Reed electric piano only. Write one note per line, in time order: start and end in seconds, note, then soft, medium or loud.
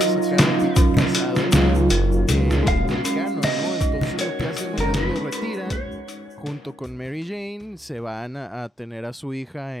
0.00 1.48 F#3 medium
0.00 1.53 D#4 medium
0.00 1.57 F4 loud
1.48 2.60 F#3 medium
1.53 2.63 D#4 medium
1.57 2.65 F4 medium
2.63 4.71 G#3 loud
2.67 4.73 C#4 medium
2.71 4.75 F#4 loud
4.74 5.64 G#3 loud
4.78 5.67 C#4 medium
4.82 5.69 D#4 loud
5.67 7.54 G#3 medium
5.71 7.57 C#4 medium
5.75 7.59 F#4 medium
8.18 8.70 G#3 medium
8.18 8.71 C#4 medium
8.23 8.72 F#4 medium